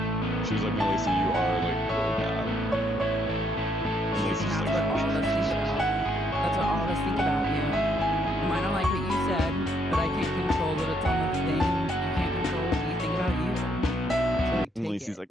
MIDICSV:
0, 0, Header, 1, 5, 480
1, 0, Start_track
1, 0, Key_signature, 3, "major"
1, 0, Tempo, 555042
1, 1883, Time_signature, 4, 2, 24, 8
1, 12667, End_track
2, 0, Start_track
2, 0, Title_t, "Upright piano"
2, 0, Program_c, 0, 0
2, 693, Note_on_c, 0, 81, 86
2, 923, Note_on_c, 0, 80, 93
2, 935, Note_off_c, 0, 81, 0
2, 1162, Note_on_c, 0, 78, 85
2, 1170, Note_off_c, 0, 80, 0
2, 1636, Note_on_c, 0, 76, 73
2, 1657, Note_off_c, 0, 78, 0
2, 2354, Note_on_c, 0, 73, 79
2, 2382, Note_off_c, 0, 76, 0
2, 2579, Note_off_c, 0, 73, 0
2, 2592, Note_on_c, 0, 73, 76
2, 3044, Note_off_c, 0, 73, 0
2, 4035, Note_on_c, 0, 76, 72
2, 4514, Note_off_c, 0, 76, 0
2, 4527, Note_on_c, 0, 76, 75
2, 5012, Note_on_c, 0, 78, 94
2, 5018, Note_off_c, 0, 76, 0
2, 5492, Note_on_c, 0, 80, 73
2, 5500, Note_off_c, 0, 78, 0
2, 5717, Note_off_c, 0, 80, 0
2, 5730, Note_on_c, 0, 80, 86
2, 6216, Note_on_c, 0, 78, 82
2, 6219, Note_off_c, 0, 80, 0
2, 6686, Note_on_c, 0, 76, 79
2, 6702, Note_off_c, 0, 78, 0
2, 6929, Note_off_c, 0, 76, 0
2, 6929, Note_on_c, 0, 80, 84
2, 7643, Note_on_c, 0, 85, 96
2, 7665, Note_off_c, 0, 80, 0
2, 7868, Note_on_c, 0, 83, 85
2, 7887, Note_off_c, 0, 85, 0
2, 8319, Note_off_c, 0, 83, 0
2, 8587, Note_on_c, 0, 85, 95
2, 9070, Note_on_c, 0, 81, 78
2, 9086, Note_off_c, 0, 85, 0
2, 9557, Note_on_c, 0, 78, 82
2, 9568, Note_off_c, 0, 81, 0
2, 10032, Note_on_c, 0, 81, 88
2, 10051, Note_off_c, 0, 78, 0
2, 10282, Note_off_c, 0, 81, 0
2, 10287, Note_on_c, 0, 78, 70
2, 11209, Note_off_c, 0, 78, 0
2, 12194, Note_on_c, 0, 76, 111
2, 12667, Note_off_c, 0, 76, 0
2, 12667, End_track
3, 0, Start_track
3, 0, Title_t, "Overdriven electric guitar"
3, 0, Program_c, 1, 29
3, 0, Note_on_c, 1, 57, 67
3, 188, Note_on_c, 1, 59, 60
3, 429, Note_off_c, 1, 59, 0
3, 439, Note_on_c, 1, 59, 58
3, 677, Note_on_c, 1, 64, 59
3, 925, Note_on_c, 1, 69, 71
3, 1154, Note_off_c, 1, 64, 0
3, 1158, Note_on_c, 1, 64, 58
3, 1161, Note_off_c, 1, 57, 0
3, 1385, Note_off_c, 1, 69, 0
3, 1395, Note_on_c, 1, 69, 64
3, 1638, Note_on_c, 1, 73, 66
3, 1642, Note_off_c, 1, 59, 0
3, 1885, Note_on_c, 1, 57, 73
3, 2129, Note_on_c, 1, 59, 63
3, 2355, Note_off_c, 1, 59, 0
3, 2366, Note_on_c, 1, 59, 61
3, 2600, Note_off_c, 1, 69, 0
3, 2602, Note_off_c, 1, 64, 0
3, 2605, Note_on_c, 1, 64, 60
3, 2852, Note_on_c, 1, 69, 75
3, 3085, Note_off_c, 1, 57, 0
3, 3086, Note_off_c, 1, 64, 0
3, 3089, Note_on_c, 1, 64, 57
3, 3318, Note_off_c, 1, 69, 0
3, 3328, Note_on_c, 1, 69, 64
3, 3561, Note_off_c, 1, 73, 0
3, 3565, Note_off_c, 1, 59, 0
3, 3565, Note_on_c, 1, 73, 61
3, 3801, Note_on_c, 1, 56, 68
3, 3806, Note_off_c, 1, 69, 0
3, 4038, Note_on_c, 1, 61, 62
3, 4279, Note_off_c, 1, 61, 0
3, 4283, Note_on_c, 1, 61, 61
3, 4514, Note_off_c, 1, 64, 0
3, 4517, Note_on_c, 1, 64, 58
3, 4762, Note_on_c, 1, 68, 69
3, 4975, Note_off_c, 1, 64, 0
3, 4986, Note_on_c, 1, 64, 60
3, 5001, Note_off_c, 1, 56, 0
3, 5224, Note_off_c, 1, 68, 0
3, 5234, Note_on_c, 1, 68, 70
3, 5467, Note_off_c, 1, 73, 0
3, 5470, Note_on_c, 1, 73, 65
3, 5717, Note_on_c, 1, 56, 64
3, 5945, Note_off_c, 1, 61, 0
3, 5949, Note_on_c, 1, 61, 65
3, 6192, Note_off_c, 1, 64, 0
3, 6195, Note_off_c, 1, 61, 0
3, 6199, Note_on_c, 1, 61, 61
3, 6436, Note_off_c, 1, 68, 0
3, 6436, Note_on_c, 1, 64, 59
3, 6677, Note_on_c, 1, 68, 72
3, 6898, Note_off_c, 1, 64, 0
3, 6908, Note_on_c, 1, 64, 61
3, 6917, Note_off_c, 1, 56, 0
3, 7143, Note_off_c, 1, 68, 0
3, 7153, Note_on_c, 1, 68, 63
3, 7392, Note_off_c, 1, 73, 0
3, 7395, Note_on_c, 1, 73, 62
3, 7633, Note_off_c, 1, 64, 0
3, 7633, Note_on_c, 1, 54, 66
3, 7635, Note_off_c, 1, 68, 0
3, 7864, Note_off_c, 1, 61, 0
3, 7868, Note_on_c, 1, 61, 65
3, 8102, Note_off_c, 1, 61, 0
3, 8112, Note_on_c, 1, 61, 66
3, 8354, Note_on_c, 1, 66, 57
3, 8596, Note_on_c, 1, 69, 68
3, 8830, Note_off_c, 1, 66, 0
3, 8834, Note_on_c, 1, 66, 58
3, 9070, Note_off_c, 1, 69, 0
3, 9080, Note_on_c, 1, 69, 64
3, 9314, Note_off_c, 1, 61, 0
3, 9314, Note_off_c, 1, 73, 0
3, 9317, Note_on_c, 1, 73, 62
3, 9558, Note_off_c, 1, 54, 0
3, 9561, Note_on_c, 1, 54, 65
3, 9800, Note_on_c, 1, 61, 62
3, 10032, Note_off_c, 1, 61, 0
3, 10043, Note_on_c, 1, 61, 60
3, 10276, Note_off_c, 1, 66, 0
3, 10279, Note_off_c, 1, 69, 0
3, 10279, Note_on_c, 1, 66, 58
3, 10518, Note_off_c, 1, 73, 0
3, 10519, Note_on_c, 1, 69, 73
3, 10755, Note_off_c, 1, 66, 0
3, 10758, Note_on_c, 1, 66, 59
3, 10996, Note_off_c, 1, 69, 0
3, 11006, Note_on_c, 1, 69, 66
3, 11240, Note_on_c, 1, 73, 62
3, 11241, Note_off_c, 1, 61, 0
3, 11479, Note_on_c, 1, 47, 67
3, 11480, Note_off_c, 1, 73, 0
3, 11483, Note_off_c, 1, 69, 0
3, 11708, Note_off_c, 1, 54, 0
3, 11712, Note_on_c, 1, 54, 61
3, 11962, Note_on_c, 1, 59, 62
3, 12198, Note_off_c, 1, 66, 0
3, 12201, Note_on_c, 1, 62, 57
3, 12447, Note_on_c, 1, 66, 75
3, 12667, Note_off_c, 1, 47, 0
3, 12667, Note_off_c, 1, 54, 0
3, 12667, Note_off_c, 1, 59, 0
3, 12667, Note_off_c, 1, 62, 0
3, 12667, Note_off_c, 1, 66, 0
3, 12667, End_track
4, 0, Start_track
4, 0, Title_t, "Fingered electric bass"
4, 0, Program_c, 2, 33
4, 0, Note_on_c, 2, 33, 83
4, 368, Note_off_c, 2, 33, 0
4, 434, Note_on_c, 2, 33, 78
4, 644, Note_off_c, 2, 33, 0
4, 675, Note_on_c, 2, 33, 81
4, 884, Note_off_c, 2, 33, 0
4, 921, Note_on_c, 2, 33, 80
4, 1128, Note_off_c, 2, 33, 0
4, 1154, Note_on_c, 2, 33, 70
4, 1364, Note_off_c, 2, 33, 0
4, 1399, Note_on_c, 2, 33, 82
4, 1607, Note_off_c, 2, 33, 0
4, 1640, Note_on_c, 2, 33, 81
4, 1848, Note_off_c, 2, 33, 0
4, 1883, Note_on_c, 2, 33, 92
4, 2089, Note_off_c, 2, 33, 0
4, 2121, Note_on_c, 2, 33, 69
4, 2328, Note_off_c, 2, 33, 0
4, 2359, Note_on_c, 2, 33, 76
4, 2567, Note_off_c, 2, 33, 0
4, 2598, Note_on_c, 2, 33, 81
4, 2806, Note_off_c, 2, 33, 0
4, 2845, Note_on_c, 2, 33, 77
4, 3050, Note_off_c, 2, 33, 0
4, 3090, Note_on_c, 2, 33, 76
4, 3293, Note_off_c, 2, 33, 0
4, 3325, Note_on_c, 2, 33, 88
4, 3736, Note_off_c, 2, 33, 0
4, 3804, Note_on_c, 2, 32, 84
4, 4216, Note_off_c, 2, 32, 0
4, 4277, Note_on_c, 2, 32, 75
4, 4486, Note_off_c, 2, 32, 0
4, 4521, Note_on_c, 2, 32, 85
4, 4728, Note_off_c, 2, 32, 0
4, 4761, Note_on_c, 2, 32, 76
4, 4967, Note_off_c, 2, 32, 0
4, 5000, Note_on_c, 2, 32, 75
4, 5207, Note_off_c, 2, 32, 0
4, 5238, Note_on_c, 2, 32, 87
4, 5445, Note_off_c, 2, 32, 0
4, 5478, Note_on_c, 2, 32, 72
4, 5686, Note_off_c, 2, 32, 0
4, 5721, Note_on_c, 2, 32, 83
4, 5927, Note_off_c, 2, 32, 0
4, 5961, Note_on_c, 2, 32, 76
4, 6167, Note_off_c, 2, 32, 0
4, 6202, Note_on_c, 2, 32, 84
4, 6407, Note_off_c, 2, 32, 0
4, 6432, Note_on_c, 2, 32, 82
4, 6641, Note_off_c, 2, 32, 0
4, 6675, Note_on_c, 2, 32, 72
4, 6883, Note_off_c, 2, 32, 0
4, 6909, Note_on_c, 2, 32, 83
4, 7119, Note_off_c, 2, 32, 0
4, 7151, Note_on_c, 2, 32, 83
4, 7566, Note_off_c, 2, 32, 0
4, 7641, Note_on_c, 2, 30, 87
4, 8052, Note_off_c, 2, 30, 0
4, 8119, Note_on_c, 2, 30, 75
4, 8325, Note_off_c, 2, 30, 0
4, 8351, Note_on_c, 2, 30, 86
4, 8560, Note_off_c, 2, 30, 0
4, 8601, Note_on_c, 2, 30, 78
4, 8806, Note_off_c, 2, 30, 0
4, 8835, Note_on_c, 2, 30, 80
4, 9042, Note_off_c, 2, 30, 0
4, 9080, Note_on_c, 2, 30, 85
4, 9285, Note_off_c, 2, 30, 0
4, 9310, Note_on_c, 2, 30, 73
4, 9519, Note_off_c, 2, 30, 0
4, 9563, Note_on_c, 2, 30, 85
4, 9767, Note_off_c, 2, 30, 0
4, 9792, Note_on_c, 2, 30, 77
4, 10001, Note_off_c, 2, 30, 0
4, 10041, Note_on_c, 2, 30, 79
4, 10246, Note_off_c, 2, 30, 0
4, 10273, Note_on_c, 2, 30, 88
4, 10481, Note_off_c, 2, 30, 0
4, 10521, Note_on_c, 2, 30, 84
4, 10726, Note_off_c, 2, 30, 0
4, 10757, Note_on_c, 2, 30, 86
4, 10964, Note_off_c, 2, 30, 0
4, 11002, Note_on_c, 2, 33, 87
4, 11414, Note_off_c, 2, 33, 0
4, 11481, Note_on_c, 2, 35, 86
4, 11893, Note_off_c, 2, 35, 0
4, 11959, Note_on_c, 2, 35, 73
4, 12166, Note_off_c, 2, 35, 0
4, 12196, Note_on_c, 2, 35, 81
4, 12405, Note_off_c, 2, 35, 0
4, 12443, Note_on_c, 2, 35, 75
4, 12649, Note_off_c, 2, 35, 0
4, 12667, End_track
5, 0, Start_track
5, 0, Title_t, "Drums"
5, 7642, Note_on_c, 9, 36, 88
5, 7728, Note_off_c, 9, 36, 0
5, 7880, Note_on_c, 9, 42, 76
5, 7966, Note_off_c, 9, 42, 0
5, 8122, Note_on_c, 9, 36, 109
5, 8122, Note_on_c, 9, 38, 96
5, 8209, Note_off_c, 9, 36, 0
5, 8209, Note_off_c, 9, 38, 0
5, 8361, Note_on_c, 9, 42, 67
5, 8448, Note_off_c, 9, 42, 0
5, 8603, Note_on_c, 9, 36, 92
5, 8690, Note_off_c, 9, 36, 0
5, 8845, Note_on_c, 9, 38, 65
5, 8845, Note_on_c, 9, 42, 74
5, 8932, Note_off_c, 9, 38, 0
5, 8932, Note_off_c, 9, 42, 0
5, 9081, Note_on_c, 9, 38, 111
5, 9082, Note_on_c, 9, 36, 105
5, 9167, Note_off_c, 9, 38, 0
5, 9169, Note_off_c, 9, 36, 0
5, 9325, Note_on_c, 9, 42, 75
5, 9411, Note_off_c, 9, 42, 0
5, 9564, Note_on_c, 9, 36, 98
5, 9650, Note_off_c, 9, 36, 0
5, 9808, Note_on_c, 9, 42, 79
5, 9894, Note_off_c, 9, 42, 0
5, 10043, Note_on_c, 9, 36, 104
5, 10045, Note_on_c, 9, 38, 104
5, 10129, Note_off_c, 9, 36, 0
5, 10131, Note_off_c, 9, 38, 0
5, 10281, Note_on_c, 9, 42, 76
5, 10368, Note_off_c, 9, 42, 0
5, 10523, Note_on_c, 9, 36, 81
5, 10609, Note_off_c, 9, 36, 0
5, 10762, Note_on_c, 9, 38, 70
5, 10762, Note_on_c, 9, 42, 74
5, 10848, Note_off_c, 9, 38, 0
5, 10848, Note_off_c, 9, 42, 0
5, 11001, Note_on_c, 9, 38, 107
5, 11002, Note_on_c, 9, 36, 99
5, 11088, Note_off_c, 9, 36, 0
5, 11088, Note_off_c, 9, 38, 0
5, 11240, Note_on_c, 9, 42, 79
5, 11326, Note_off_c, 9, 42, 0
5, 11368, Note_on_c, 9, 38, 30
5, 11455, Note_off_c, 9, 38, 0
5, 11483, Note_on_c, 9, 36, 99
5, 11570, Note_off_c, 9, 36, 0
5, 11729, Note_on_c, 9, 42, 76
5, 11815, Note_off_c, 9, 42, 0
5, 11963, Note_on_c, 9, 36, 102
5, 11965, Note_on_c, 9, 38, 99
5, 12049, Note_off_c, 9, 36, 0
5, 12051, Note_off_c, 9, 38, 0
5, 12206, Note_on_c, 9, 42, 76
5, 12292, Note_off_c, 9, 42, 0
5, 12444, Note_on_c, 9, 36, 93
5, 12531, Note_off_c, 9, 36, 0
5, 12667, End_track
0, 0, End_of_file